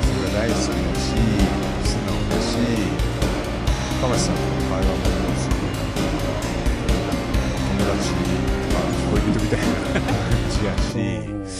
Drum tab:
CC |x---------------|----------------|x---------------|----------------|
RD |--x-x-x-x-x-x-x-|x-x-x-x-x-x-x-x-|--x-x-x-x-x-x-x-|x-x-x-x-x-x-x-x-|
SD |----o------oo---|----o--o---oo---|----o------oo---|----o-------o---|
BD |o---------o-o---|o---------o-o---|o---------o-o---|o---------o-o---|

CC |x---------------|----------------|
RD |--x-x-x-x-x-x-x-|x-x-x-x-x-x-----|
SD |----o--o---oo---|----o--o---o---o|
BD |o---------o-o---|o---------o-o-o-|